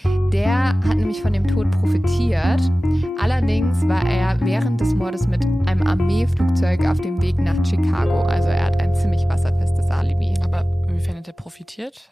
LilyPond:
<<
  \new Staff \with { instrumentName = "Tine electric piano" } { \time 5/4 \key f \phrygian \tempo 4 = 152 ges'4 des'4 ees'8 f'4 des'4 ees'8 | f'4 c'4 ees'8 f'4 des'4 ees'8 | f'4 des'4 ees'8 f'4 des'4 ees'8 | f'4 c'4 ees'8 f'4 des'4 ees'8 |
<f' aes' c'' f''>1~ <f' aes' c'' f''>4~ | <f' aes' c'' f''>1~ <f' aes' c'' f''>4 | }
  \new Staff \with { instrumentName = "Picked electric bass" } { \clef bass \time 5/4 \key f \phrygian ges,,4 ges,4 ges,,8 r8 ges,,4 ges,4 | f,,4 f,4 f,,8 r8 f,,4 f,4 | bes,,4 bes,4 bes,,8 r8 bes,,4 ges,,4 | f,,4 f,4 f,,8 r8 f,,4 f,4 |
f,,1~ f,,4~ | f,,1~ f,,4 | }
>>